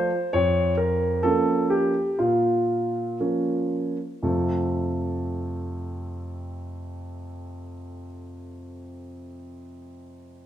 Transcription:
Already playing: C5
0.33 F2 C#5
0.77 A#4
1.23 F3 A#3 C#4 A4
1.70 G4
2.19 A#2 F4
3.20 F3 A#3 C#4
4.23 F2 C3 A3 C4 F4 A4

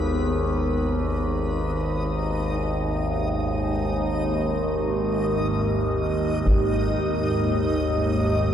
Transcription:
Already playing: G#1 D#2
0.05 G#2 D#4 D#5
0.87 G4
1.47 A#3
3.11 D#5
6.47 taiko

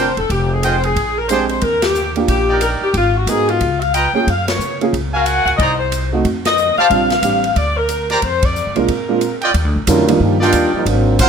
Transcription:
Already playing: F1 D4 A#4 C5 G5
0.00 C5
0.17 E1 A4, ride
0.29 F1 G4, kick, ride
0.53 G#4
0.63 F4 G#4 C5 D#5 G5, hi-hat pedal, ride
0.83 G#4, ride
0.96 A#1, kick, ride
1.19 A#4
1.29 G#3 C4 D4 G4 G#4 C5 G5, hi-hat pedal, ride
1.49 C5, ride
1.61 D#2 A#4, kick, ride
1.82 G4, snare, ride
1.95 hi-hat pedal
2.16 A#3 D4 F4 G4, ride
2.28 A#1 G4, kick, ride
2.49 D#4 A#4 D5 G5
2.61 A#4, hi-hat pedal, ride
2.81 G4, muted upright bass stroke
2.94 G#1 F4, kick, ride
3.17 F#4
3.26 G#2 B3 D#4 F#4 G#4 A#4, hi-hat pedal, ride
3.49 F4, ride
3.61 C#2, kick, ride
3.81 F5, ride
3.94 F4 B4 D#5 G5 A#5, hi-hat pedal, ride
4.13 A#3 C#4 F4 G#4 G5, muted upright bass stroke
4.27 F#2 F5, kick, ride
4.48 C#5, snare, ride
4.59 C#3, hi-hat pedal
4.81 A#3 C#4 F4 G#4, ride
4.93 C#2, kick, ride
5.13 F#4 A#4 F5 G#5
5.26 F#5, hi-hat pedal, ride
5.45 C#2 F#5, ride
5.57 C2 D#4 C5 D5 D#5 A#5, kick, ride
5.79 C5
5.92 hi-hat pedal, ride
6.12 A3 C4 D#4 F#4
6.24 F2, kick, ride
6.45 D#5, snare, ride
6.57 hi-hat pedal
6.77 G4 C5 D5 F5 A5, muted upright bass stroke
6.90 A#1 G3 C4 D4 F4, kick, ride
7.10 F5, snare, ride
7.22 A1 G3 C4 D4 G4, hi-hat pedal, ride
7.44 ride
7.56 D2 D5, kick, ride
7.77 A#4
7.89 hi-hat pedal, ride
8.10 G4 A#4 C5 D5 A#5, snare, ride
8.22 F2 C5, kick, ride
8.43 D5, kick, ride
8.56 hi-hat pedal
8.66 D2
8.75 C2 A#2 G#3 C4 D4 F4 A#4, ride
8.88 kick, ride
9.08 A#2 G#3 C4 D4 F4
9.21 hi-hat pedal, ride
9.41 F4 D5 D#5 G5, ride
9.54 D#2, kick, ride
9.65 D2
9.76 A#1
9.87 F2 D3 F#3 G3 A3 C#4 D4 E4 F4 A#4, kick, hi-hat pedal, ride
10.07 D#3 G3 A#3 D4 F4, ride
10.20 G2 F3 A#3 D4 G4, kick
10.40 G3 A#3 D4 D#4 F4 D5 G5, snare
10.52 D#2, kick, hi-hat pedal, ride
10.73 F3 G3 A#3 D#4, muted upright bass stroke
10.86 G#1 F#3 A#3 C4 D4, kick, ride
11.19 A#1 D#3 F#3 A#3 C4 F4 A#4 C5 F#5, kick, hi-hat pedal, ride

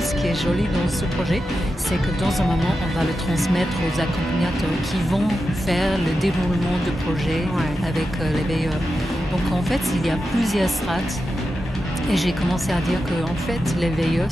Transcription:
Already playing: D5
0.06 B0 B1
0.15 B0 B1
0.25 B0 B1
0.32 B0 B1 B4, kick
0.37 china
0.44 B0 B1
0.62 B0 B1
0.72 F#1 F#2, snare, china
0.82 B0 B1
0.91 B0 B1
1.01 B0 B1
1.11 E1 E2, kick, china
1.20 B0 B1
1.30 B0 B1
1.47 B0 B1, snare, china
1.57 B0 B1
1.85 B0 B1 A4, kick, china
1.95 B0 B1
2.03 B0 B1 B4
2.14 B0 B1
2.22 D1 D2 F#5, snare, china
2.42 B0 B1
2.51 B0 B1
2.59 E1 E2 B4, kick, china
2.81 B0 B1
2.90 B0 B1
2.98 D1 D2, snare, china
3.08 B0 B1
3.18 B0 B1
3.26 B0 B1
3.38 F#1 F#2, kick
3.56 B0 B1, snare
3.66 F#1 F#2
3.76 B1 B2, kick
3.95 B0 B1, mid tom
4.15 E1 E2, kick
4.43 D1 D2
4.53 E1 E2, snare
4.62 F#1 F#2
4.71 B0 B1, snare
4.81 A1 A2
4.91 B0 B1, kick, open hi-hat
5.01 B0 B1
5.09 B0 B1
5.20 B0 B1
5.29 B0 B1, snare, open hi-hat
5.38 B0 B1
5.47 B0 B1
5.57 B0 B1
5.66 B0 B1, kick, open hi-hat
5.76 E1 E2
5.95 D1 D2, kick
6.05 snare, open hi-hat
6.33 B0 B1, kick
6.43 B0 B1, kick, open hi-hat
6.53 B0 B1
6.62 D1 D2, kick
6.71 B0 B1
6.81 snare, open hi-hat
6.90 B0 B1
6.99 A1 A2, kick
7.09 B0 B1
7.18 B0 B1, kick, open hi-hat
7.29 E1 E2
7.37 B0 B1
7.47 B0 B1
7.58 B0 B1, snare, open hi-hat
7.76 B0 B1
7.86 B0 B1
7.94 B0 B1, kick, open hi-hat
8.05 B0 B1
8.14 B0 B1
8.24 B0 B1
8.33 B0 B1, snare, open hi-hat
8.43 B0 B1
8.53 B0 B1
8.62 B0 B1
8.71 B0 B1, kick, open hi-hat
8.81 E1 E2
9.00 D1 D2, kick
9.09 snare, open hi-hat
9.37 B0 B1, kick
9.47 B0 B1, kick, open hi-hat
9.55 B0 B1
9.66 D1 D2, kick
9.75 B0 B1
9.85 snare, open hi-hat
9.94 B0 B1
10.04 A1 A2, kick
10.13 B0 B1
10.22 A1 A2, snare
10.32 F#1 F#2
10.40 B0 B1, kick
10.59 D1 D2, snare
10.78 A1 A2, snare
10.98 B0 B1, kick, open hi-hat, crash
11.07 B0 B1
11.17 B0 B1
11.27 B0 B1
11.37 B0 B1, snare, open hi-hat
11.46 B0 B1
11.55 B0 B1
11.65 B0 B1
11.74 B0 B1, kick, open hi-hat
11.84 E1 E2
12.03 D1 D2, kick
12.13 snare, open hi-hat
12.40 B0 B1, kick
12.50 B0 B1, kick, open hi-hat
12.59 B0 B1
12.69 D1 D2, kick
12.79 B0 B1
12.88 snare, open hi-hat
12.97 B0 B1
13.07 A1 A2, kick
13.16 B0 B1
13.27 B0 B1, kick, open hi-hat
13.36 E1 E2
13.45 B0 B1
13.54 B0 B1
13.64 B0 B1, snare, open hi-hat
13.83 B0 B1
13.92 B0 B1
14.02 B0 B1, kick, open hi-hat
14.12 B0 B1
14.21 B0 B1

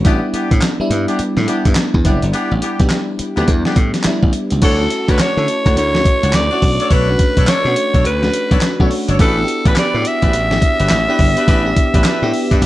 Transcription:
0.04 A1 G3 B3 D4 E4 G4, kick, closed hi-hat
0.33 B3 D4 G4, muted slap bass stroke, closed hi-hat
0.51 A2, kick, closed hi-hat
0.61 snare, clap, closed hi-hat
0.80 G3 B3 D4 E4, muted slap bass stroke
0.90 G2, closed hi-hat
1.08 B3 D4 G4, closed hi-hat
1.19 muted slap bass stroke, closed hi-hat
1.37 A2, snare
1.47 G3 B3 D4 E4 G4, closed hi-hat
1.65 G2, kick, closed hi-hat
1.75 snare, clap, closed hi-hat
1.94 E2, kick
2.05 F#1 G3 B3 D4 E4 G4, kick, closed hi-hat
2.22 G1, closed hi-hat
2.33 B3 D4 G4, closed hi-hat
2.51 A1
2.62 B3 D4 G4, closed hi-hat
2.79 B1 G3 B3 D4 G4, kick, closed hi-hat
2.90 snare, clap, closed hi-hat
3.19 muted slap bass stroke, closed hi-hat
3.36 D2 G3 B3 D4 E4 G4, closed hi-hat
3.48 E2, kick, closed hi-hat
3.65 B3 D4 G4, snare
3.76 A2, kick, closed hi-hat
3.94 snare, closed hi-hat
4.04 G3 B3 D4 E4, muted slap bass stroke, snare, clap, closed hi-hat
4.22 A1, kick
4.33 closed hi-hat
4.50 C#2, closed hi-hat
4.62 D2 D4 F#4 A4 C#5, kick, closed hi-hat, crash
4.79 A3 C#4 E4 F#4
4.90 closed hi-hat
5.08 D2 D4 F#4 B4 C#5, kick, closed hi-hat
5.18 D4 F#4 C#5, muted slap bass stroke, snare, clap, closed hi-hat
5.37 D3 A3 C#4 E4 A4
5.48 closed hi-hat
5.65 D2 D4 F#4 C#5, kick, closed hi-hat
5.76 D2 C#5, closed hi-hat
5.94 A3 C#4 E4 F#4, snare
6.05 kick, closed hi-hat
6.22 C#2 D4 F#4 C#5, closed hi-hat
6.33 D2 D5, snare, clap, closed hi-hat
6.51 A3 C#4 D4 E4 F#4 C#5
6.62 B1 A3 C#4 D4 F#4, kick, open hi-hat
6.80 D4 A4 C#5, closed hi-hat
6.90 B1 D4 A4 B4 C#5, kick, closed hi-hat
7.09 A3 C#4 D4 F#4
7.19 kick, closed hi-hat
7.37 B1 D4 A4 C#5, kick, closed hi-hat
7.47 D4 A4 C#5, muted slap bass stroke, snare, clap, closed hi-hat
7.65 B2 A3 C#4 D4 F#4
7.76 closed hi-hat
7.94 B1 D4 A4 C#5, kick, closed hi-hat
8.04 D2 B4, closed hi-hat
8.23 A3 C#4 D4 F#4, snare
8.33 closed hi-hat
8.51 B1 D4 A4 C#5, kick, closed hi-hat
8.61 snare, clap, closed hi-hat
8.79 B1 A3 C#4 D4 F#4 A4 C#5, kick
8.91 open hi-hat
9.08 G1 D4 A4 C#5, closed hi-hat
9.18 A1 D4 G4 A4 B4, kick, closed hi-hat
9.37 B3 D4 E4 F#4
9.44 G4, closed hi-hat
9.65 A1 D4 G4 B4, kick, closed hi-hat
9.75 D4 G4 B4 D5, muted slap bass stroke, snare, clap, closed hi-hat
9.94 A2 B3 D4 E4 F#4
10.02 G4, closed hi-hat
10.07 E5
10.22 A1 D4 G4 B4, kick, closed hi-hat
10.33 A1, closed hi-hat
10.51 B3 D4 E4 G4, snare
10.62 kick, closed hi-hat
10.79 G1 D4 G4 B4, closed hi-hat
10.89 A1, snare, clap, closed hi-hat
11.08 B3 D4 E4 G4 B4
11.19 G1, kick, open hi-hat
11.36 D4 G4 B4, closed hi-hat
11.47 A1 D4 G4 B4, kick, closed hi-hat
11.65 B3 D4 E4 G4
11.76 kick, closed hi-hat
11.93 A1 D4 G4 B4, kick, closed hi-hat
12.04 D4 G4 B4, muted slap bass stroke, snare, clap, closed hi-hat
12.22 A2 B3 D4 E4 G4
12.33 open hi-hat
12.51 G2 D4 G4 B4, kick, closed hi-hat
12.61 A1

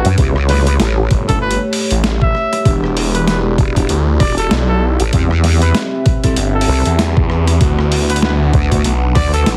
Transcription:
Already playing: D4 B4 F#5
0.05 F#2, closed hi-hat
0.18 C#2 A3 B3 C#4 E4 G4 C#5, kick, closed hi-hat
0.36 cross-stick
0.49 B4, snare, open hi-hat
0.53 snare
0.58 snare
0.62 snare
0.67 B4, closed hi-hat
0.80 A1, snare, closed hi-hat
1.11 G1, kick, closed hi-hat
1.28 B3 C#4 E4 A4, kick, closed hi-hat
1.42 B4
1.51 closed hi-hat
1.73 open hi-hat
1.91 A1, closed hi-hat
2.04 snare, closed hi-hat
2.22 E5, kick
2.35 cross-stick
2.53 cross-stick, closed hi-hat
2.65 E1 B3 D4 E4 G4 D5, kick, closed hi-hat
2.84 cross-stick
2.97 open hi-hat
3.15 B4, closed hi-hat
3.28 B4, snare, closed hi-hat
3.58 E1, kick, closed hi-hat
3.76 B3 D4 E4 G4, kick, closed hi-hat
3.89 D2, closed hi-hat
4.20 E1 D5, kick, cross-stick, open hi-hat
4.38 A4, closed hi-hat
4.51 B1, snare, closed hi-hat
4.68 A4
5.00 A1, closed hi-hat
5.13 E2 G3 C4 E4 G4 E5, kick, closed hi-hat
5.31 cross-stick
5.44 snare, open hi-hat
5.61 B4, closed hi-hat
5.75 snare, closed hi-hat
6.06 kick, closed hi-hat
6.24 G3 C4 E4 A4, kick, closed hi-hat
6.36 G1, closed hi-hat
6.55 A4
6.61 open hi-hat
6.68 C2
6.86 E2, closed hi-hat
6.99 snare, closed hi-hat
7.17 kick
7.30 cross-stick
7.47 cross-stick, closed hi-hat
7.60 D2 A3 B3 D4 E4 F#4 B4 F#5, kick, closed hi-hat
7.79 cross-stick
7.92 open hi-hat
8.10 B4, closed hi-hat
8.16 closed hi-hat
8.22 B4, snare
8.53 D2, kick, closed hi-hat
8.71 A3 B3 E4 F#4, kick, closed hi-hat
8.84 B1, closed hi-hat
9.15 D2 D5, kick, cross-stick, open hi-hat
9.33 A4, closed hi-hat
9.46 A1, snare, closed hi-hat

